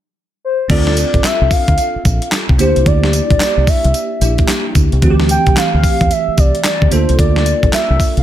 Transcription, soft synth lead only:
0.45 0.69 C5 medium
0.71 0.95 D5 loud
0.98 1.26 D5 medium
1.25 1.52 E5 loud
1.52 2.29 F5 loud
2.60 2.88 C5 medium
2.87 3.14 D5 loud
3.14 3.70 D5 loud
3.69 4.49 E5 loud
5.31 5.59 G5 loud
5.58 6.13 F5 loud
6.12 6.41 E5 loud
6.39 6.65 D5 loud
6.66 6.90 D5 loud
6.93 7.17 C5 medium
7.19 7.69 D5 loud
7.74 8.14 E5 loud
8.19 8.22 F5 loud

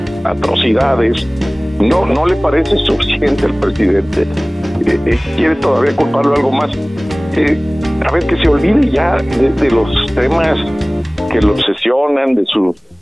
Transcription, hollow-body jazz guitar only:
0.79 1.01 D#3 medium
0.79 1.02 A#3 medium
0.79 1.02 C#4 medium
0.79 1.02 G4 medium
1.91 2.12 D#3 medium
1.91 2.13 A#3 medium
1.91 2.13 C#4 medium
1.91 2.13 G4 medium
3.38 3.60 F3 medium
3.38 3.60 G#3 medium
3.38 3.61 D4 medium
4.87 5.08 F3 medium
4.87 5.09 G#3 medium
4.87 5.09 D4 medium
5.99 6.54 D#3 medium
5.99 6.55 A#3 medium
5.99 6.55 C#4 medium
5.99 6.55 G4 medium
7.10 7.31 D#3 medium
7.10 7.31 A#3 medium
7.10 7.31 C#4 medium
7.10 7.31 G4 medium
7.83 8.04 D#3 medium
7.83 8.05 A#3 medium
7.83 8.05 C#4 medium
7.83 8.05 G4 medium
8.57 8.78 D#3 soft
8.57 8.78 A#3 medium
8.57 8.79 C#4 medium
8.57 8.79 G4 medium
9.31 9.52 D#3 medium
9.31 9.53 A#3 medium
9.31 9.53 C#4 medium
9.31 9.53 G4 medium
9.69 9.90 F3 medium
9.69 9.91 G#3 medium
9.69 9.91 D4 medium
10.43 10.64 F#3 medium
10.43 10.65 A3 medium
10.43 10.65 D#4 medium
10.66 10.98 F3 medium
10.66 10.99 G#3 medium
10.66 10.99 D4 medium

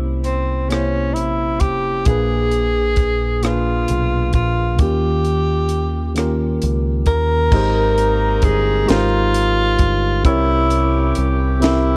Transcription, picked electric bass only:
0.00 1.17 C2 medium
1.17 1.62 A#1 medium
1.62 2.03 F1 medium
2.07 3.85 A#1 medium
3.90 4.31 B1 medium
4.35 4.80 A#1 medium
4.80 6.57 D#2 medium
6.63 7.04 C#2 medium
7.07 7.49 D#2 medium
7.53 8.39 G#1 medium
8.44 8.85 G1 medium
8.90 9.76 G#1 medium
9.80 10.21 G1 medium
10.26 11.12 C2 loud
11.18 11.96 C2 medium

